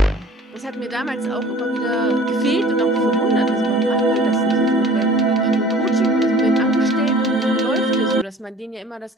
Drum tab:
CC |x---------------|----------------|----------------|----------------|
HH |x-x-x-x-x-x-x-x-|x-x-x-x-x-x-x-x-|x-x-x-x-x-x-x-x-|xxx-x-x-x-x-x-x-|

CC |----------------|----------------|
HH |x-x-x-x-x-x-x-x-|x-x-x-x-x-x-x-x-|